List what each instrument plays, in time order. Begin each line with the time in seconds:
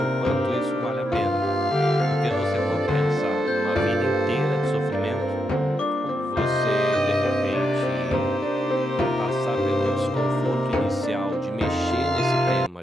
Already playing: bass clarinet C3, analog synth pad C3 A#3 D#4, felt piano C4, soprano saxophone A#4, glockenspiel F6
0.24 bass clarinet G2, felt piano C4, clarinet G4, frame drum
0.53 felt piano D4
0.83 felt piano C4
1.05 clarinet E4
1.12 bass clarinet G2, analog synth pad G3 A#3 F4 A5, felt piano F4, clarinet F4, soprano saxophone F5, frame drum
1.42 felt piano G4
1.71 bass clarinet D3, felt piano G4, clarinet G4
2.00 felt piano C4, clarinet A4, frame drum
2.30 bass clarinet G2, felt piano D4, soprano saxophone D5, frame drum
2.58 felt piano C4, frame drum
2.87 bass clarinet D3, felt piano C4, soprano saxophone C5, frame drum
3.17 felt piano D4
3.45 felt piano C4, glockenspiel G6
3.75 bass clarinet G2, felt piano F4, soprano saxophone D5, frame drum
4.04 felt piano G4, soprano saxophone C5
4.33 bass clarinet D3, felt piano G4, frame drum
4.63 felt piano C4, frame drum
4.91 bass clarinet G2, felt piano D4, soprano saxophone A#4
5.21 felt piano C4, frame drum
5.49 bass clarinet D3, felt piano C4, frame drum
5.79 felt piano D4, glockenspiel D6
6.09 felt piano C4
6.36 bass clarinet C3, analog synth pad C3 A#3 D#4, felt piano F4, clarinet C5, soprano saxophone D#5, frame drum
6.67 felt piano G4
6.93 bass clarinet G2, clarinet G4, felt piano G4, glockenspiel D#7
7.25 felt piano C4, frame drum
7.53 bass clarinet C3, felt piano D4, soprano saxophone D5, frame drum
7.83 felt piano C4, frame drum
8.11 bass clarinet G2, felt piano C4, soprano saxophone C5, glockenspiel A#5, frame drum
8.42 felt piano D4
8.71 felt piano C4
8.99 bass clarinet C3, felt piano F4, soprano saxophone A#4, frame drum
9.28 felt piano G4, soprano saxophone C5
9.57 bass clarinet G2, felt piano G4
9.86 felt piano C4, glockenspiel D6, frame drum
10.15 bass clarinet C3, felt piano D4, soprano saxophone A#4, frame drum
10.45 felt piano C4, frame drum
10.73 bass clarinet G2, felt piano C4, frame drum
11.03 felt piano D4
11.32 felt piano C4
11.60 bass clarinet F2, analog synth pad F3 A#4, felt piano D#4, clarinet F4, soprano saxophone F5, frame drum
11.90 felt piano F4
12.18 bass clarinet C3, felt piano F4, glockenspiel D#7
12.47 felt piano C4, frame drum